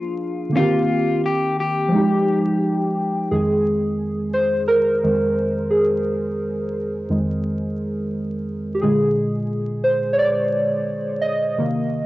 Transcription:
0.00 0.49 F3 medium
0.00 0.50 A#3 medium
0.00 0.52 D4 medium
0.00 0.52 F4 medium
0.00 0.53 G#4 medium
0.49 0.59 D3 soft
0.49 1.89 A#3 medium
0.55 1.90 D#3 medium
0.55 1.90 C4 medium
0.55 1.21 F4 loud
0.55 1.92 G4 medium
1.26 1.56 G4 medium
1.60 3.28 G4 medium
1.88 3.26 F3 medium
1.88 3.27 G#3 medium
1.95 3.29 D#4 medium
1.95 3.31 G4 medium
3.31 3.78 F2 soft
3.31 3.78 D#3 soft
3.31 3.78 G#3 medium
3.31 4.30 G#4 medium
4.33 4.69 C5 medium
4.68 5.75 A#4 medium
5.03 5.34 F2 soft
5.03 5.34 D#3 soft
5.03 5.35 G#3 soft
5.71 6.36 G#4 medium
7.09 8.09 F2 soft
7.09 8.09 D#3 soft
7.09 8.10 G#3 medium
8.74 8.82 G4 medium
8.81 9.82 A#2 soft
8.81 9.82 D3 soft
8.81 9.82 G#3 medium
8.81 9.88 G#4 medium
9.84 10.14 C5 medium
10.13 10.20 C#5 medium
10.18 11.26 D5 medium
11.22 11.88 D#5 loud
11.58 12.05 C3 soft
11.58 12.05 D#3 soft
11.58 12.05 A#3 medium

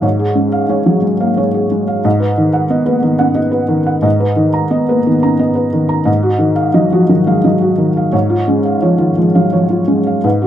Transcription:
0.02 2.00 G#2 medium
0.02 0.30 C#5 medium
0.19 0.47 G#4 medium
0.35 0.63 G#3 soft
0.35 0.63 C#4 soft
0.52 0.80 F5 medium
0.69 0.97 G#3 medium
0.69 0.97 C#5 medium
0.86 1.04 F#3 soft
0.86 1.14 G#4 medium
1.02 1.30 G#3 medium
1.20 1.38 A#3 soft
1.20 1.48 F5 medium
1.37 1.64 G#3 medium
1.37 1.64 C#5 medium
1.54 1.81 G#4 soft
1.72 1.98 G#3 medium
1.88 2.05 F5 medium
2.04 4.01 G#2 medium
2.04 2.31 D#5 medium
2.20 2.47 B4 medium
2.37 2.64 D#3 medium
2.37 2.64 D#4 medium
2.53 2.80 F#5 medium
2.70 2.97 B3 medium
2.70 2.97 D#5 medium
2.86 3.04 A#3 soft
2.86 3.13 B4 medium
3.02 3.30 D#3 medium
3.02 3.30 B3 soft
3.19 3.37 C#4 soft
3.19 3.47 F#5 medium
3.34 3.63 B3 medium
3.34 3.63 D#5 medium
3.51 3.80 B4 medium
3.68 3.97 D#3 medium
3.86 4.04 F#5 medium
4.02 6.02 G#2 medium
4.02 4.31 D#5 medium
4.20 4.48 B4 medium
4.36 4.64 D#3 medium
4.36 4.64 D#4 medium
4.53 4.81 A#5 medium
4.70 4.98 B3 medium
4.70 4.98 D#5 medium
4.89 5.06 A#3 medium
4.89 5.16 B4 medium
5.06 5.33 D#3 medium
5.06 5.33 B3 medium
5.22 5.39 C#4 soft
5.22 5.50 A#5 medium
5.39 5.67 B3 medium
5.39 5.67 D#5 medium
5.55 5.83 B4 medium
5.73 6.00 D#3 medium
5.89 6.07 A#5 medium
6.05 8.08 G#2 medium
6.05 6.34 D#5 medium
6.23 6.51 F#4 medium
6.38 6.67 D#3 medium
6.38 6.67 D#4 medium
6.56 6.85 F5 medium
6.74 7.02 F#3 medium
6.74 7.02 D#5 medium
6.92 7.10 F3 medium
6.92 7.20 F#4 medium
7.09 7.37 D#3 medium
7.09 7.37 F#3 medium
7.27 7.44 G#3 medium
7.27 7.55 F5 medium
7.44 7.72 F#3 medium
7.44 7.72 D#5 medium
7.61 7.89 F#4 medium
7.78 8.06 D#3 medium
7.97 8.14 F5 medium
8.12 10.20 G#2 medium
8.12 8.40 C#5 medium
8.30 8.57 F4 medium
8.48 8.75 G#3 medium
8.48 8.75 C#4 medium
8.65 8.92 F5 medium
8.82 9.10 F3 medium
8.82 9.10 C#5 medium
8.98 9.16 D#3 soft
8.98 9.27 F4 medium
9.18 9.46 F3 soft
9.18 9.45 G#3 soft
9.35 9.53 F#3 soft
9.35 9.63 F5 medium
9.53 9.81 F3 soft
9.53 9.81 C#5 medium
9.70 9.99 F4 soft
9.87 10.17 G#3 medium
9.87 10.17 C#4 soft
10.07 10.25 F5 soft
10.24 10.46 G#2 medium
10.24 10.46 B4 medium
10.42 10.46 D#4 medium
10.42 10.46 F#4 medium

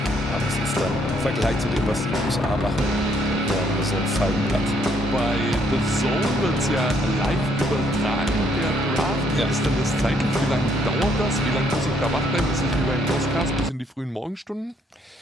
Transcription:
0.04 0.33 C#1 loud
0.04 2.77 C#2 medium
0.04 2.78 G#2 loud
0.04 2.79 C#3 loud
0.04 kick loud
0.04 crash medium
0.40 0.67 G#1 loud
0.40 crash medium
0.74 1.28 E1 medium
0.74 snare loud
0.74 crash medium
1.09 crash medium
1.42 1.95 B1 medium
1.42 kick loud
1.42 crash medium
1.76 kick medium
1.76 crash medium
2.12 2.38 C#1 medium
2.12 snare medium
2.27 high tom medium
2.44 2.72 G#1 medium
2.44 mid tom loud
2.61 floor tom loud
2.78 3.32 C#1 loud
2.78 5.21 C#2 medium
2.78 5.18 G#2 loud
2.78 5.18 C#3 loud
2.78 kick loud
2.78 crash medium
3.13 crash medium
3.48 4.01 G#1 medium
3.48 snare loud
3.48 crash medium
3.82 crash medium
4.16 4.43 A1 loud
4.16 kick loud
4.16 crash medium
4.50 4.77 B1 loud
4.50 kick medium
4.50 crash medium
4.83 5.38 G#1 medium
4.83 snare loud
4.83 crash medium
5.18 5.52 C#2 medium
5.18 5.53 G#2 medium
5.18 5.55 C#3 medium
5.18 crash medium
5.52 5.80 C#1 loud
5.52 7.96 C#2 loud
5.52 7.92 G#2 loud
5.52 7.92 C#3 loud
5.52 kick loud
5.52 crash medium
5.88 6.14 G#1 loud
5.88 crash medium
6.22 6.76 E1 loud
6.22 snare loud
6.22 crash medium
6.56 crash medium
6.76 snare soft
6.90 7.44 B1 loud
6.90 kick loud
6.90 crash medium
7.25 kick medium
7.25 crash medium
7.59 7.86 C#1 loud
7.59 snare loud
7.59 crash medium
7.93 8.20 G#1 medium
7.93 8.25 C#2 medium
7.93 8.26 G#2 medium
7.93 8.29 C#3 medium
7.93 crash medium
8.25 8.81 C#1 loud
8.25 10.68 C#2 loud
8.25 10.65 G#2 loud
8.25 10.65 C#3 loud
8.25 kick loud
8.25 crash medium
8.62 crash medium
8.96 9.50 G#1 loud
8.96 snare loud
8.96 crash medium
9.30 crash medium
9.50 snare soft
9.64 9.91 A1 medium
9.64 kick loud
9.64 crash medium
9.99 10.26 B1 loud
9.99 kick medium
9.99 crash medium
10.33 10.87 G#1 loud
10.33 snare loud
10.33 crash loud
10.66 10.99 C#2 medium
10.66 11.00 G#2 loud
10.66 11.01 C#3 medium
10.66 crash medium
10.99 11.29 C#1 medium
10.99 13.38 C#2 loud
10.99 13.39 G#2 loud
10.99 13.37 C#3 loud
10.99 kick loud
10.99 crash medium
11.36 11.64 G#1 loud
11.36 crash medium
11.70 12.24 E1 loud
11.70 snare loud
11.70 crash loud
12.04 crash medium
12.38 12.92 B1 medium
12.38 kick loud
12.38 crash medium
12.73 kick medium
12.73 crash medium
13.07 13.34 C#1 medium
13.07 snare loud
13.07 crash medium
13.39 13.68 G#1 medium
13.39 13.69 C#2 medium
13.39 13.69 G#2 medium
13.39 13.69 C#3 medium
13.39 kick medium
13.59 kick loud

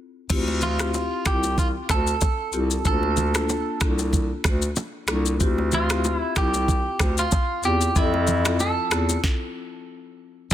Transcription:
0.30 1.07 D2 loud
0.30 0.75 C4 medium
0.30 0.75 E4 medium
0.30 0.75 F4 medium
0.30 0.75 G4 loud
0.30 kick loud
0.30 crash medium
0.30 low conga medium
0.30 shaker medium
0.48 high bongo medium
0.61 1.27 F4 medium
0.61 low bongo medium
0.61 low conga medium
0.61 shaker medium
0.79 0.96 C4 medium
0.79 0.96 E4 medium
0.79 0.96 F4 medium
0.79 0.96 G4 medium
0.79 finger snap medium
0.79 cross-stick loud
0.79 shaker medium
0.94 high bongo medium
0.94 shaker medium
1.25 1.76 C2 medium
1.25 1.45 C4 medium
1.25 1.45 E4 medium
1.25 1.45 F4 medium
1.25 1.45 G4 medium
1.25 1.56 G4 medium
1.25 finger snap medium
1.25 kick loud
1.25 cross-stick loud
1.25 shaker medium
1.44 high bongo medium
1.44 shaker medium
1.58 1.67 F4 medium
1.58 kick medium
1.58 low conga medium
1.58 shaker medium
1.89 2.15 D2 medium
1.89 2.86 A4 loud
1.89 finger snap medium
1.89 kick medium
1.89 cross-stick medium
1.89 low bongo medium
1.89 shaker medium
2.07 shaker medium
2.21 kick loud
2.21 high bongo medium
2.21 low bongo medium
2.21 shaker medium
2.53 2.78 C2 medium
2.53 2.83 C4 medium
2.53 2.83 E4 medium
2.53 2.83 F4 medium
2.53 2.83 G4 medium
2.53 shaker soft
2.71 shaker medium
2.85 3.63 D2 loud
2.85 3.31 A#3 medium
2.85 3.31 D4 medium
2.85 3.31 F4 medium
2.85 3.31 A4 loud
2.85 3.78 A4 medium
2.85 kick loud
2.85 low conga medium
2.85 shaker medium
3.03 high bongo medium
3.17 low bongo medium
3.17 low conga medium
3.17 shaker medium
3.35 3.51 A#3 medium
3.35 3.51 D4 medium
3.35 3.51 F4 medium
3.35 3.52 A4 medium
3.35 finger snap medium
3.35 cross-stick loud
3.35 shaker medium
3.49 high bongo medium
3.49 shaker medium
3.81 4.31 C2 medium
3.81 4.00 A#3 medium
3.81 4.00 D4 medium
3.81 4.00 F4 medium
3.81 4.01 A4 medium
3.81 finger snap medium
3.81 kick loud
3.81 cross-stick loud
3.81 shaker medium
3.99 high bongo medium
3.99 shaker medium
4.13 kick medium
4.13 low conga medium
4.13 shaker medium
4.44 4.70 D2 medium
4.44 finger snap medium
4.44 kick medium
4.44 cross-stick medium
4.44 low bongo medium
4.44 shaker medium
4.62 shaker medium
4.76 high bongo medium
4.76 low bongo medium
4.76 shaker medium
5.08 5.42 C2 loud
5.08 5.38 A#3 medium
5.08 5.38 D4 medium
5.08 5.38 F4 medium
5.08 5.39 A4 medium
5.08 finger snap medium
5.08 cross-stick loud
5.08 shaker soft
5.26 shaker medium
5.40 6.18 D2 loud
5.40 5.86 C4 medium
5.40 5.86 E4 medium
5.40 5.86 F4 medium
5.40 5.86 G4 loud
5.40 kick loud
5.40 low conga medium
5.40 shaker medium
5.58 high bongo medium
5.72 6.16 F4 medium
5.72 low bongo medium
5.72 low conga medium
5.72 shaker medium
5.90 6.06 C4 medium
5.90 6.07 E4 medium
5.90 6.07 F4 medium
5.90 6.07 G4 medium
5.90 finger snap medium
5.90 cross-stick loud
5.90 shaker medium
6.04 high bongo medium
6.04 shaker medium
6.16 6.33 E4 medium
6.36 6.87 C2 loud
6.36 6.56 C4 medium
6.36 6.56 E4 medium
6.36 6.56 F4 medium
6.36 6.56 G4 medium
6.36 7.19 G4 medium
6.36 finger snap medium
6.36 kick loud
6.36 cross-stick loud
6.36 shaker medium
6.54 high bongo medium
6.54 shaker medium
6.68 kick medium
6.68 low conga medium
6.68 shaker medium
6.99 7.25 D2 medium
6.99 finger snap medium
6.99 kick medium
6.99 cross-stick medium
6.99 low bongo medium
6.99 shaker medium
7.18 7.65 F4 medium
7.18 shaker medium
7.32 kick medium
7.32 high bongo medium
7.32 low bongo medium
7.32 shaker medium
7.63 7.89 E2 loud
7.63 7.94 C4 medium
7.63 7.94 E4 medium
7.63 7.94 F4 medium
7.63 7.94 G4 medium
7.63 7.98 G4 loud
7.63 shaker soft
7.81 shaker medium
7.96 8.73 F2 loud
7.96 8.41 F3 medium
7.96 8.41 C4 medium
7.96 8.41 E4 medium
7.96 8.56 E4 medium
7.96 8.41 A4 loud
7.96 kick loud
7.96 low conga medium
7.96 shaker medium
8.14 high bongo medium
8.27 low bongo medium
8.27 low conga medium
8.27 shaker medium
8.45 8.62 C4 medium
8.45 8.62 E4 medium
8.45 8.62 F4 medium
8.45 8.62 A4 medium
8.45 finger snap medium
8.45 cross-stick loud
8.45 low bongo medium
8.45 shaker medium
8.60 9.20 A4 medium
8.60 high bongo medium
8.60 shaker medium
8.91 9.17 E2 loud
8.91 9.11 C4 medium
8.91 9.11 E4 medium
8.91 9.11 F4 medium
8.91 9.11 A4 medium
8.91 finger snap medium
8.91 cross-stick loud
8.91 shaker medium
9.09 high bongo medium
9.09 shaker medium
9.24 kick loud
9.24 snare medium

